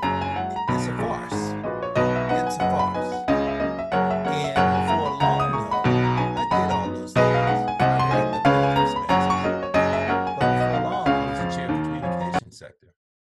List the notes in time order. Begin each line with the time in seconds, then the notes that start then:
0.03 F#1 F#2 A#5
0.21 G#5
0.36 F#3 G#3 E4 F#5
0.56 A#5
0.68 B1 B2 B5
0.99 A#1 A#2
1.32 G#1 G#2
1.64 A#1 A#2 F#4 B4 D#5
1.83 C#5
1.96 B1 B2 F#4 B4 D#5
2.16 E5
2.29 F#3 B3 D#4 B4 D#5 F#5
2.47 G#5
2.60 F#1 F#2 B4 D#5 F#5
2.79 B5
2.94 F#3 B3 D#4 B4 D#5 G#5
3.12 F#5
3.28 C#2 C#3 D#5
3.47 E5
3.60 F#3 A#3 C#4 D#5
3.79 E5
3.92 F#1 F#2 A#4 C#5 F#5
4.11 E5
4.25 F#3 A#3 C#4 A#4 C#5 F#5
4.44 E5
4.56 F#1 F#2 A#4 C#5 F#5
4.74 G#5
4.88 G#3 A#3 E4 E5 F#5 A#5
5.06 B5
5.20 C#2 C#3 E5 F#5 A#5
5.40 D#6
5.53 G#3 A#3 E4 G#5 A#5 C#6
5.71 D#5 F#5 B5
5.84 B1 B2
6.04 A#5
6.17 F#3 B3 D#4 G#5
6.37 A#5
6.51 F#1 F#2 D#5 F#5 B5
6.71 A#5
6.84 F#3 B3 D#4
7.16 B1 B2 G#4 B4 D#5
7.34 F5
7.47 G#3 B3 D#4 F#5
7.68 G#5
7.80 C2 C3 C5 D#5 F#5
8.00 C6
8.11 F#3 A3 D#4 C5 D#5 G#5
8.33 A5
8.45 C#2 C#3 B4 C#5 F5
8.63 G#5
8.76 G#3 B3 C#4 A#5
8.96 B5
9.09 F#1 F#2 C#5 F#5 A#5
9.30 C#6
9.44 F#3 A#3 C#4 F#4 A#4 D#5
9.63 C#5
9.74 F#1 F#2 D#5
9.93 E5
10.08 F#3 A#3 C#4 A#4 C#5 F#5
10.27 G#5
10.41 B1 B2 B4 D#5 F#5
10.60 D#5
10.73 F#3 B3 D#4 F5
10.92 F#5
11.06 C#2 C#3 G#4 C#5 F5
11.38 F2 F3
11.69 D#2 D#3
12.02 F2 F3 C#5 F5 G#5
12.21 A#5
12.34 F#1 F#2 A#4 C#5 F#5